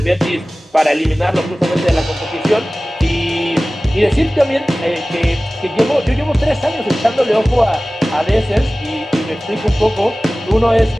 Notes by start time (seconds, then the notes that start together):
0.20 snare, open hi-hat
0.49 open hi-hat
0.77 open hi-hat
1.05 kick, open hi-hat
1.34 snare
1.62 snare
1.76 snare
1.88 kick, crash
2.17 crash
2.44 snare, crash
2.73 crash
3.01 kick, crash
3.29 crash
3.56 snare, crash
3.84 kick, crash
4.12 kick, crash
4.40 crash
4.68 snare, crash
4.96 crash
5.10 snare
5.23 kick, crash
5.51 crash
5.78 snare, crash
6.07 kick, crash
6.35 kick, crash
6.62 crash
6.90 snare, crash
7.18 crash
7.33 snare
7.46 kick, crash
7.74 crash
8.01 snare, crash
8.29 kick, crash
8.57 kick, crash
8.85 crash
9.13 snare, crash
9.41 crash
9.55 snare
9.68 kick, crash
9.96 crash
10.24 snare, crash
10.51 kick, crash
10.79 kick, crash